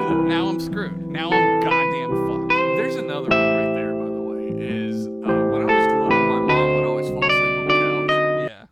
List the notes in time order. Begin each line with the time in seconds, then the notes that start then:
Already playing: E3 D4 F#4 G4 B4 E5 F#5 G5
0.09 C2 E3 C4 E4 A#4
0.19 B4
0.71 B1
1.28 C3 C4 E4 A4 B4
1.71 B4
2.08 C2 C3 C4 E4 G4
2.50 C5
3.28 A1 A3 E4 G4 C5 E5
4.49 A1
4.69 A2
5.26 A1 A3 E4 G4 C5
5.49 A2
5.69 A4
6.06 A1 A3 C4 E4 G4
6.11 B4
6.46 D2 D3 C4 F#4 C5 D#5
7.08 C2
7.22 C#5
7.29 D5
7.66 D3 C4 D#4 F#4 D5
8.09 D#5